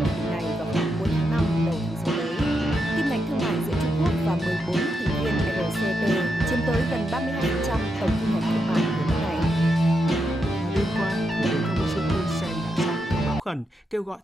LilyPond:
<<
  \new Staff \with { instrumentName = "Lead electric guitar" } { \time 4/4 \key a \minor \tempo 4 = 90 r2. <c'' a''>8 <e'' g''>8 | a''8 r2 a''16 c'''16 a''16 a''16 c'''16 a''16 | a''16 c'''16 a''8 a''2. | r8 <g' e''>8 <a' d''>8 <e' c''>8 a'4 r4 |
c'''16 a''16 g''16 a''16 g''16 e''16 d''16 e''16 dis''16 d''16 c''8 a'4 | }
  \new Staff \with { instrumentName = "Overdriven electric guitar" } { \clef bass \time 4/4 \key a \minor <a, a>4 a,8 <dis dis'>8 <e e'>8 a,8 r8 <d d'>8 | <a, a>4 a,8 <dis dis'>8 <e e'>8 a,8 r8 <d d'>8 | <a, a>4 a,8 <dis dis'>8 <e e'>4 <c c'>8 <g g'>8 | <a, a>4 a,8 <dis dis'>8 <e e'>4 <c c'>8 <g g'>8 |
<a, a>4 a,8 <dis dis'>8 <e e'>8 a,8 r8 <d d'>8 | }
  \new Staff \with { instrumentName = "Picked electric bass" } { \clef bass \time 4/4 \key a \minor a,,4 a,,8 dis,8 e,8 a,,8 r8 d,8 | a,,4 a,,8 dis,8 e,8 a,,8 r8 d,8 | a,,4 a,,8 dis,8 e,4 c,8 g,8 | a,,4 a,,8 dis,8 e,4 c,8 g,8 |
a,,4 a,,8 dis,8 e,8 a,,8 r8 d,8 | }
  \new DrumStaff \with { instrumentName = "Drums" } \drummode { \time 4/4 <hho bd>8 hho8 <hho sn>8 <hho bd>8 <hho bd>8 hho8 <hho sn>8 <hho bd>16 sn16 | <hho bd>8 hho8 <hho sn>8 <hho bd>8 <hho bd>8 hho8 <hho sn>8 <hho bd>16 sn16 | <hho bd>8 hho8 <hho sn>8 <hho bd>8 <hho bd>8 hho8 <hho sn>8 <hho bd>16 sn16 | <hho bd>8 hho8 <hho sn>8 <hho bd>8 <hho bd>8 hho8 <hho sn>8 <hho bd>8 |
<hho bd>8 hho8 <hho sn>8 <hho bd>8 <hho bd>8 hho8 <hho sn>8 <hho bd>8 | }
>>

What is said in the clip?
hiệp định này vào khoảng cuối tháng 5 đầu tháng 6 tới. Kim ngạch thương mại giữa Trung Quốc và 14 nước thành viên RCEP chiếm tới gần 32% tổng kim ngạch thương mại của nước này. Vào đêm qua, Thủ tướng Campuchia Hun Sen đã ra thông báo khẩn kêu gọi